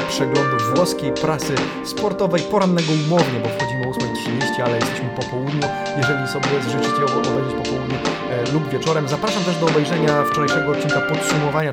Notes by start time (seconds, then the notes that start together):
Already playing: G3 A#4 C5 F5
0.17 C4 D#4 G4 A#4
0.35 D5, closed hi-hat
0.59 closed hi-hat
0.72 G3 C4 D#4, kick, closed hi-hat
0.78 G4 A#4
1.00 C2
1.16 closed hi-hat
1.42 snare
1.57 F1, snare, closed hi-hat, darbuka tek
1.97 G3, kick, closed hi-hat
2.38 closed hi-hat
2.62 closed hi-hat
2.78 open hi-hat
3.17 G3, snare, closed hi-hat, darbuka tek
3.45 snare
3.60 D#1 A#5, kick, closed hi-hat
3.83 C2, kick
3.97 G1 A#2 D3 G3 A#3 D4 F4, kick, closed hi-hat
4.02 A3 F4
4.26 snare
4.40 G3 A5, closed hi-hat
4.66 snare
4.81 G1, snare, closed hi-hat, darbuka tek
5.21 kick, closed hi-hat
5.47 snare
5.62 G1 G3 G5, kick, closed hi-hat
5.86 closed hi-hat
6.02 F5, kick, closed hi-hat
6.27 G1
6.43 snare, closed hi-hat, darbuka tek
6.65 A#3 D4 F4 A4
6.84 G3 D5, closed hi-hat
7.07 closed hi-hat
7.21 A#3 D4, kick, closed hi-hat
7.26 F4 A4
7.49 D2
7.65 closed hi-hat
7.90 snare
8.05 G1 G3, snare, closed hi-hat, darbuka tek
8.46 kick, closed hi-hat
8.86 closed hi-hat
9.10 closed hi-hat
9.27 G3, open hi-hat
9.67 snare, closed hi-hat, darbuka tek
9.90 A#3 D4 F4 A4, snare
10.08 D1 D5, kick, closed hi-hat
10.32 kick
10.45 C2 G3 C4 D4 G4, kick, closed hi-hat
10.50 G4 C5 F5
10.74 snare
10.89 F5, closed hi-hat
11.14 snare
11.29 C2, snare, closed hi-hat, darbuka tek